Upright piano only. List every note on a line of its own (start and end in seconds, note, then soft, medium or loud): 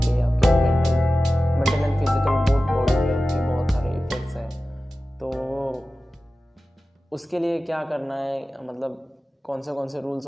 0.00 0.38 G4 medium
0.00 0.39 A#4 medium
0.00 0.40 D#5 medium
0.42 1.61 E3 medium
0.42 2.83 G4 medium
0.42 2.03 C5 medium
0.42 2.04 E5 medium
2.07 2.26 G5 soft
2.07 2.26 E6 soft
2.27 2.66 E5 medium
2.27 2.65 C6 medium
2.68 3.07 A#4 soft
2.68 3.06 G5 medium
2.87 5.28 D#4 medium
2.87 5.28 F4 medium
2.87 2.94 G4 soft
2.87 5.29 C5 medium
2.87 5.29 F5 medium
2.95 5.32 A4 medium
5.32 6.51 A#2 medium
5.32 7.73 F4 medium
5.32 6.52 A#4 medium
5.32 6.53 D5 medium
7.16 7.35 C6 medium
7.36 7.56 D5 soft
7.36 7.56 A#5 medium
7.57 7.96 G#4 soft
7.57 7.95 F5 soft